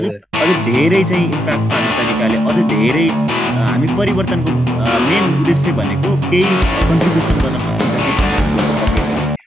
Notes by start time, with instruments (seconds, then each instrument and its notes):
0.34 distorted electric guitar A2 E3 A3
0.54 distorted electric guitar A2 E3
0.74 distorted electric guitar A2 E3
0.94 distorted electric guitar A2 E3
1.13 distorted electric guitar A2 E3
1.33 distorted electric guitar A2 E3
1.52 distorted electric guitar A2 E3
1.70 distorted electric guitar A2 E3 A3
1.90 distorted electric guitar D3 A3 D4
2.10 distorted electric guitar D3 A3
2.30 distorted electric guitar D3 A3
2.49 distorted electric guitar D3 A3
2.69 distorted electric guitar D3 A3
2.89 distorted electric guitar D3 A3
3.09 distorted electric guitar D3 A3
3.29 distorted electric guitar E2 B2 E3
3.48 distorted electric guitar E2 B2
3.68 distorted electric guitar E2 B2
3.89 distorted electric guitar E2 B2
4.08 distorted electric guitar E2 B2
4.28 distorted electric guitar E2 B2
4.47 distorted electric guitar E2 B2
4.67 distorted electric guitar E2 B2
4.86 distorted electric guitar E2 B2 E3
5.05 distorted electric guitar F#2 C#3 F#3
5.26 distorted electric guitar F#2 C#3
5.45 distorted electric guitar F#2 C#3
5.65 distorted electric guitar F#2 C#3
5.84 distorted electric guitar F#2 C#3
6.04 distorted electric guitar F#2 C#3
6.23 distorted electric guitar F#2 C#3
6.43 distorted electric guitar F#2 C#3 F#3
6.62 picked electric bass A1, distorted electric guitar A2 E3 A3, kick, open hi-hat
6.81 distorted electric guitar A2 E3, kick, open hi-hat
7.00 picked electric bass A1, distorted electric guitar A2 E3, snare, open hi-hat
7.20 picked electric bass A1, distorted electric guitar A2 E3, open hi-hat
7.30 kick
7.40 picked electric bass F#1, distorted electric guitar A2 E3, kick, open hi-hat
7.60 picked electric bass A1, distorted electric guitar A2 E3, open hi-hat
7.79 picked electric bass A1, distorted electric guitar A2 E3, snare, open hi-hat
7.98 picked electric bass C#2, distorted electric guitar A2 E3 A3, open hi-hat
8.18 picked electric bass D2, distorted electric guitar D3 A3 D4, kick, open hi-hat
8.37 picked electric bass D2, distorted electric guitar D3 A3, kick, open hi-hat
8.58 picked electric bass D2, distorted electric guitar D3 A3, snare, open hi-hat
8.77 picked electric bass D2, distorted electric guitar D3 A3, open hi-hat
8.87 kick
8.97 picked electric bass D2, distorted electric guitar D3 A3, kick, open hi-hat
9.16 picked electric bass D2, distorted electric guitar D3 A3, open hi-hat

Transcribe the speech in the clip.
अझै धेरै चाहिँ इम्प्याक्ट पार्ने तरिकाले अझै धेरै हामी परिवर्तनको मेन उद्देश्य भनेको केही कन्ट्रिब्युसन गर्न सकिन्छ कि भन्ने हो ब्रोको पक्कै पनि।